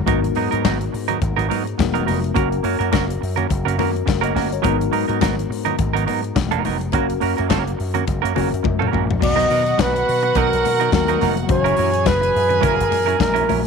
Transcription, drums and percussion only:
0.07 kick loud
0.07 closed hi-hat medium
0.07 muted conga medium
0.24 closed hi-hat soft
0.35 open hi-hat medium
0.35 muted conga soft
0.52 closed hi-hat soft
0.65 kick loud
0.65 snare loud
0.65 closed hi-hat medium
0.65 high conga medium
0.81 closed hi-hat soft
0.94 open hi-hat medium
1.08 closed hi-hat soft
1.08 low conga medium
1.22 kick loud
1.22 closed hi-hat medium
1.22 muted conga medium
1.39 closed hi-hat medium
1.51 open hi-hat medium
1.51 muted conga medium
1.67 closed hi-hat soft
1.79 kick loud
1.79 snare loud
1.79 closed hi-hat medium
1.79 high conga loud
1.95 closed hi-hat medium
2.08 open hi-hat medium
2.08 high conga medium
2.24 closed hi-hat medium
2.35 kick loud
2.35 closed hi-hat medium
2.35 muted conga soft
2.52 closed hi-hat soft
2.64 open hi-hat medium
2.64 muted conga soft
2.81 closed hi-hat soft
2.93 kick loud
2.93 snare loud
2.93 closed hi-hat medium
2.93 high conga loud
3.10 closed hi-hat medium
3.23 open hi-hat medium
3.37 closed hi-hat medium
3.37 low conga medium
3.50 kick loud
3.50 closed hi-hat medium
3.50 muted conga medium
3.68 closed hi-hat medium
3.79 open hi-hat medium
3.79 muted conga medium
3.79 low conga medium
3.96 closed hi-hat soft
4.07 kick loud
4.07 snare loud
4.07 closed hi-hat medium
4.07 high conga medium
4.23 closed hi-hat medium
4.36 snare soft
4.36 open hi-hat medium
4.36 high conga medium
4.52 closed hi-hat soft
4.64 kick loud
4.64 closed hi-hat medium
4.64 muted conga medium
4.81 closed hi-hat soft
4.93 open hi-hat medium
5.09 closed hi-hat soft
5.21 kick loud
5.21 snare loud
5.21 closed hi-hat medium
5.21 high conga medium
5.39 closed hi-hat soft
5.52 open hi-hat medium
5.66 closed hi-hat medium
5.66 low conga medium
5.79 kick loud
5.79 closed hi-hat medium
5.79 muted conga medium
5.97 closed hi-hat medium
6.08 open hi-hat medium
6.08 muted conga medium
6.24 closed hi-hat soft
6.36 kick loud
6.36 snare loud
6.36 closed hi-hat medium
6.36 high conga loud
6.51 closed hi-hat medium
6.65 open hi-hat medium
6.65 high conga medium
6.81 closed hi-hat medium
6.92 kick loud
6.92 closed hi-hat medium
6.92 muted conga medium
7.10 closed hi-hat soft
7.21 open hi-hat medium
7.38 closed hi-hat soft
7.50 kick loud
7.50 snare loud
7.50 closed hi-hat medium
7.50 high conga medium
7.67 closed hi-hat medium
7.80 open hi-hat medium
7.94 closed hi-hat medium
7.94 low conga medium
8.07 kick loud
8.07 closed hi-hat medium
8.07 muted conga medium
8.25 closed hi-hat medium
8.36 open hi-hat medium
8.36 muted conga medium
8.36 low conga medium
8.54 closed hi-hat soft
8.64 kick loud
8.64 high tom medium
8.64 high conga medium
8.82 mid tom medium
8.93 mid tom medium
8.93 high conga medium
9.10 floor tom loud
9.10 high conga medium
9.22 kick loud
9.22 crash loud
9.22 muted conga medium
9.39 closed hi-hat soft
9.50 open hi-hat medium
9.66 closed hi-hat soft
9.79 kick loud
9.79 snare loud
9.79 closed hi-hat medium
9.79 high conga medium
9.96 closed hi-hat medium
10.09 open hi-hat medium
10.23 closed hi-hat medium
10.35 kick loud
10.35 closed hi-hat medium
10.35 muted conga medium
10.53 closed hi-hat medium
10.65 open hi-hat medium
10.65 muted conga medium
10.81 closed hi-hat soft
10.92 kick loud
10.92 snare loud
10.92 closed hi-hat medium
10.92 high conga medium
11.08 closed hi-hat medium
11.21 snare soft
11.21 open hi-hat medium
11.21 high conga medium
11.37 closed hi-hat medium
11.49 kick loud
11.49 closed hi-hat medium
11.49 muted conga medium
11.66 closed hi-hat soft
11.77 open hi-hat medium
11.77 muted conga soft
11.94 closed hi-hat medium
12.06 kick loud
12.06 snare loud
12.06 closed hi-hat medium
12.06 high conga medium
12.23 closed hi-hat soft
12.36 open hi-hat medium
12.50 closed hi-hat medium
12.50 low conga medium
12.63 kick loud
12.63 closed hi-hat medium
12.63 muted conga medium
12.80 closed hi-hat medium
12.92 open hi-hat medium
12.92 muted conga medium
13.09 closed hi-hat soft
13.20 kick loud
13.20 snare loud
13.20 closed hi-hat medium
13.20 high conga loud
13.36 closed hi-hat medium
13.49 open hi-hat medium
13.49 high conga medium

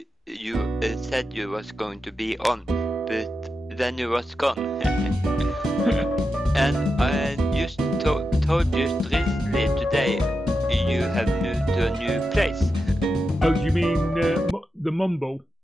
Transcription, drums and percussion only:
4.84 kick medium
4.84 crash medium
4.98 cross-stick medium
4.98 high conga medium
5.12 closed hi-hat medium
5.25 closed hi-hat medium
5.38 kick medium
5.38 closed hi-hat medium
5.65 closed hi-hat medium
5.65 low conga medium
5.78 closed hi-hat medium
5.78 high conga medium
5.92 kick medium
5.92 cross-stick medium
5.92 closed hi-hat medium
6.18 closed hi-hat medium
6.18 high conga medium
6.18 low conga medium
6.32 closed hi-hat medium
6.45 kick medium
6.45 closed hi-hat medium
6.72 closed hi-hat medium
6.72 low conga medium
6.85 closed hi-hat medium
6.85 high conga medium
6.98 kick medium
6.98 closed hi-hat medium
7.12 cross-stick medium
7.12 high conga medium
7.25 closed hi-hat medium
7.39 closed hi-hat medium
7.52 kick medium
7.52 closed hi-hat soft
7.79 closed hi-hat medium
7.79 low conga medium
7.92 closed hi-hat medium
7.92 high conga medium
8.06 kick medium
8.06 cross-stick medium
8.06 closed hi-hat medium
8.32 closed hi-hat medium
8.32 high conga medium
8.32 low conga medium
8.46 closed hi-hat medium
8.59 kick medium
8.59 closed hi-hat medium
8.86 closed hi-hat medium
9.00 closed hi-hat medium
9.00 high conga medium
9.13 kick medium
9.13 closed hi-hat medium
9.26 cross-stick medium
9.26 high conga medium
9.40 closed hi-hat medium
9.53 closed hi-hat medium
9.66 kick medium
9.66 closed hi-hat medium
9.93 closed hi-hat medium
9.93 low conga medium
10.07 closed hi-hat medium
10.07 high conga medium
10.20 kick medium
10.20 cross-stick medium
10.20 closed hi-hat medium
10.47 closed hi-hat medium
10.47 high conga medium
10.47 low conga medium
10.60 closed hi-hat medium
10.73 kick medium
10.73 closed hi-hat medium
11.00 closed hi-hat medium
11.00 low conga medium
11.14 closed hi-hat medium
11.14 high conga medium
11.27 kick medium
11.27 closed hi-hat medium
11.41 high conga medium
11.54 closed hi-hat medium
11.67 closed hi-hat medium
11.80 kick medium
11.80 closed hi-hat medium
11.94 cross-stick medium
12.07 closed hi-hat medium
12.07 low conga medium
12.21 closed hi-hat medium
12.34 kick loud
12.34 cross-stick medium
12.34 closed hi-hat medium
12.61 closed hi-hat medium
12.61 high conga medium
12.61 low conga medium
12.75 cross-stick medium
12.75 closed hi-hat medium
12.75 high conga soft
12.88 kick medium
12.88 closed hi-hat medium
12.88 high conga soft
13.02 cross-stick medium
13.02 high conga medium
13.15 closed hi-hat medium
13.15 low conga medium
13.28 closed hi-hat medium
13.28 low conga medium
13.42 kick loud
13.42 closed hi-hat medium
13.55 cross-stick medium
13.55 high conga medium
13.69 closed hi-hat medium
13.82 closed hi-hat medium
13.95 kick medium
13.95 closed hi-hat medium
14.22 closed hi-hat medium
14.22 low conga medium
14.36 closed hi-hat medium
14.36 high conga medium

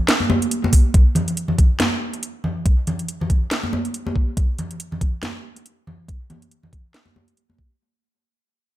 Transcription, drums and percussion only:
0.08 snare loud
0.08 closed hi-hat medium
0.20 high conga medium
0.30 high conga loud
0.42 closed hi-hat medium
0.51 closed hi-hat medium
0.64 high conga medium
0.73 kick medium
0.73 open hi-hat loud
0.94 kick loud
0.94 closed hi-hat medium
1.15 closed hi-hat medium
1.15 low conga medium
1.28 closed hi-hat medium
1.37 closed hi-hat medium
1.48 low conga medium
1.58 kick medium
1.58 closed hi-hat medium
1.80 snare loud
1.80 closed hi-hat medium
1.80 high conga medium
2.14 closed hi-hat soft
2.23 closed hi-hat medium
2.44 low conga medium
2.66 kick loud
2.66 closed hi-hat medium
2.87 closed hi-hat soft
2.87 low conga medium
2.99 closed hi-hat medium
3.08 closed hi-hat medium
3.21 low conga medium
3.30 kick medium
3.30 closed hi-hat medium
3.51 snare loud
3.51 closed hi-hat medium
3.63 high conga medium
3.73 high conga medium
3.85 closed hi-hat soft
3.94 closed hi-hat medium
4.07 high conga medium
4.16 kick medium
4.37 kick loud
4.37 closed hi-hat medium
4.58 closed hi-hat medium
4.58 low conga medium
4.71 closed hi-hat medium
4.80 closed hi-hat medium
4.92 low conga medium
5.01 kick medium
5.01 closed hi-hat soft
5.23 snare loud
5.23 closed hi-hat medium
5.23 high conga medium
5.56 closed hi-hat soft
5.66 closed hi-hat medium
5.87 low conga medium
6.08 kick loud
6.08 closed hi-hat medium
6.30 closed hi-hat soft
6.30 high conga medium
6.30 low conga medium
6.42 closed hi-hat soft
6.51 closed hi-hat medium
6.63 low conga medium
6.73 kick medium
6.73 closed hi-hat soft
6.94 snare loud
6.94 closed hi-hat medium
7.06 high conga medium
7.16 high conga medium
7.28 closed hi-hat soft
7.37 closed hi-hat medium
7.50 high conga medium
7.59 kick medium

